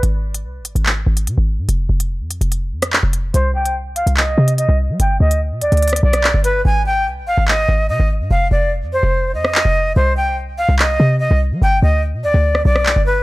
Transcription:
0.03 0.46 G#1 loud
0.03 closed hi-hat medium
0.34 closed hi-hat medium
0.45 0.62 C2 loud
0.60 0.75 G#1 loud
0.65 closed hi-hat medium
0.75 1.05 G#1 loud
0.75 closed hi-hat medium
0.86 clap loud
1.07 1.29 G#1 loud
1.17 closed hi-hat medium
1.27 1.37 C3 loud
1.27 closed hi-hat medium
1.38 1.60 G#1 loud
1.58 1.68 G#2 medium
1.69 1.89 F1 loud
1.69 closed hi-hat medium
1.89 2.22 F1 loud
2.00 closed hi-hat medium
2.20 2.40 F2 loud
2.31 closed hi-hat medium
2.41 2.74 F1 loud
2.41 closed hi-hat medium
2.52 closed hi-hat medium
2.72 3.02 F2 loud
2.82 cross-stick medium
2.82 closed hi-hat medium
2.93 clap loud
3.03 3.33 F1 loud
3.13 closed hi-hat medium
3.34 4.04 C2 loud
3.34 3.54 C5 medium
3.34 closed hi-hat medium
3.55 3.74 G5 medium
3.65 closed hi-hat medium
3.96 4.16 F5 medium
3.96 closed hi-hat medium
4.07 4.36 C2 loud
4.07 closed hi-hat medium
4.17 4.56 D#5 medium
4.17 clap loud
4.38 4.67 C3 loud
4.48 closed hi-hat medium
4.58 4.78 D#5 medium
4.58 closed hi-hat medium
4.69 4.91 C2 loud
4.89 4.99 G3 loud
5.00 5.20 G1 loud
5.00 5.20 G5 medium
5.00 closed hi-hat medium
5.20 5.53 D2 loud
5.20 5.40 D#5 medium
5.31 closed hi-hat medium
5.51 5.63 B2 loud
5.61 5.72 D2 loud
5.61 6.01 D5 medium
5.61 closed hi-hat medium
5.72 6.02 D2 loud
5.72 closed hi-hat soft
5.77 closed hi-hat medium
5.82 closed hi-hat medium
5.88 closed hi-hat medium
5.89 cross-stick medium
5.89 closed hi-hat medium
5.96 closed hi-hat medium
6.03 6.33 B1 loud
6.03 6.42 D5 medium
6.13 cross-stick medium
6.13 closed hi-hat medium
6.24 clap loud
6.34 6.64 G1 loud
6.44 6.64 B4 medium
6.44 closed hi-hat medium
6.65 7.08 G#1 loud
6.65 6.85 G#5 medium
6.86 7.06 G5 medium
7.07 7.24 C2 loud
7.22 7.37 G#1 loud
7.27 7.47 F5 medium
7.38 7.67 G#1 loud
7.48 7.87 D#5 loud
7.48 clap loud
7.69 7.91 G#1 loud
7.89 7.99 C3 loud
7.89 8.09 D#5 medium
8.00 8.22 G#1 loud
8.20 8.30 G#2 loud
8.31 8.51 F1 loud
8.31 8.50 F5 medium
8.51 8.84 F1 loud
8.51 8.71 D5 medium
8.82 9.02 F2 loud
8.93 9.32 C5 medium
9.03 9.36 F1 loud
9.34 9.64 F2 loud
9.34 9.93 D#5 medium
9.45 cross-stick medium
9.55 clap loud
9.65 9.95 F1 loud
9.96 10.66 C2 loud
9.96 10.16 C5 medium
10.17 10.37 G5 medium
10.58 10.78 F5 medium
10.69 10.98 C2 loud
10.79 11.18 D#5 medium
10.79 clap loud
11.00 11.29 C3 loud
11.20 11.40 D#5 medium
11.31 11.53 C2 loud
11.51 11.61 G3 loud
11.62 11.82 G1 loud
11.62 11.82 G5 medium
11.82 12.15 D2 loud
11.82 12.02 D#5 medium
12.13 12.25 B2 loud
12.24 12.34 D2 loud
12.24 12.63 D5 medium
12.34 12.64 D2 loud
12.55 cross-stick medium
12.65 12.95 B1 loud
12.65 13.04 D5 medium
12.76 cross-stick medium
12.86 clap loud
12.96 13.22 G1 loud
13.06 13.22 B4 medium

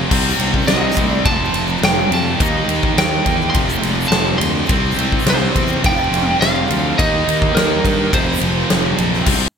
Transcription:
0.00 0.11 F3 medium
0.10 0.34 C2 medium
0.10 0.95 C3 medium
0.10 0.96 G3 medium
0.10 0.95 C4 medium
0.10 kick loud
0.10 crash loud
0.39 0.62 C2 medium
0.39 ride medium
0.54 kick loud
0.67 0.90 C2 medium
0.67 1.10 D#5 medium
0.67 snare loud
0.67 ride loud
0.96 1.20 C2 medium
0.96 1.25 C3 medium
0.96 1.24 G3 medium
0.96 1.24 C4 medium
0.96 kick medium
0.96 ride medium
1.10 1.27 D5 medium
1.25 1.48 F1 loud
1.25 2.09 F2 medium
1.25 2.10 C3 medium
1.25 2.10 F3 loud
1.25 1.84 A5 loud
1.25 kick loud
1.25 ride loud
1.53 1.76 F1 loud
1.53 ride medium
1.82 2.05 F1 loud
1.82 2.10 G5 loud
1.82 snare loud
1.82 ride loud
2.11 2.34 F2 medium
2.11 2.40 F2 medium
2.11 2.39 C3 medium
2.11 2.38 F3 medium
2.11 2.39 A5 medium
2.11 ride medium
2.40 2.63 D#2 medium
2.40 3.24 D#3 loud
2.40 3.25 A#3 medium
2.40 3.25 D#4 loud
2.40 kick loud
2.40 ride loud
2.68 2.91 D#2 medium
2.68 ride medium
2.83 kick loud
2.96 3.19 D#2 medium
2.96 3.57 G5 medium
2.96 snare loud
2.96 ride loud
3.26 3.49 E2 medium
3.26 3.54 D#3 medium
3.26 3.54 A#3 medium
3.26 3.53 D#4 medium
3.26 kick medium
3.26 ride medium
3.50 4.38 F2 medium
3.50 4.11 C6 loud
3.54 3.77 F1 loud
3.54 4.39 C3 medium
3.54 4.39 F3 loud
3.54 kick loud
3.54 ride loud
3.82 4.05 F1 medium
3.82 ride medium
4.08 4.34 F1 loud
4.08 4.40 A5 medium
4.08 snare loud
4.08 ride loud
4.38 4.63 D2 medium
4.38 4.67 C3 medium
4.38 4.67 F3 medium
4.38 4.66 C6 medium
4.38 ride medium
4.43 4.69 F2 medium
4.68 4.92 C2 loud
4.68 5.53 C3 medium
4.68 5.54 G3 medium
4.68 5.53 C4 loud
4.68 kick loud
4.68 ride loud
4.96 5.19 C2 medium
4.96 ride medium
5.12 kick loud
5.25 5.48 C2 medium
5.25 snare loud
5.25 ride loud
5.30 5.87 C5 loud
5.54 5.78 E2 medium
5.54 5.83 C3 medium
5.54 5.83 G3 medium
5.54 5.82 C4 medium
5.54 kick medium
5.54 ride medium
5.83 6.07 F1 medium
5.83 6.67 F2 loud
5.83 6.68 C3 medium
5.83 6.67 F3 medium
5.83 6.44 G5 loud
5.83 kick loud
5.83 ride loud
6.11 6.34 F1 loud
6.11 ride medium
6.40 6.63 F1 medium
6.40 6.98 F5 loud
6.40 snare loud
6.40 ride loud
6.68 6.92 D2 medium
6.68 6.97 F2 medium
6.68 6.96 C3 medium
6.68 6.96 F3 medium
6.68 ride medium
6.98 7.21 D#2 loud
6.98 7.82 D#3 medium
6.98 7.83 A#3 loud
6.98 7.83 D#4 medium
6.98 7.57 D#5 loud
6.98 kick loud
6.98 ride loud
7.28 7.50 D#2 medium
7.28 ride medium
7.42 kick loud
7.55 7.78 D#2 medium
7.55 8.14 A#4 medium
7.55 snare loud
7.55 ride loud
7.84 8.07 G2 medium
7.84 8.12 D#3 medium
7.84 8.11 A#3 medium
7.84 8.11 D#4 medium
7.84 kick medium
7.84 ride medium
8.12 8.35 F1 medium
8.12 8.96 F2 medium
8.12 8.97 C3 medium
8.12 8.96 F3 loud
8.12 8.95 C5 medium
8.12 kick loud
8.12 ride loud
8.41 8.64 F1 loud
8.41 ride medium
8.70 8.93 F1 medium
8.70 snare loud
8.70 ride loud
8.97 9.21 A#1 medium
8.97 9.26 F2 medium
8.97 9.25 C3 medium
8.97 9.25 F3 medium
8.97 ride medium
9.13 snare soft
9.26 9.48 C2 loud
9.26 9.48 C3 medium
9.26 9.48 G3 loud
9.26 9.48 C4 loud
9.26 kick loud
9.26 crash loud

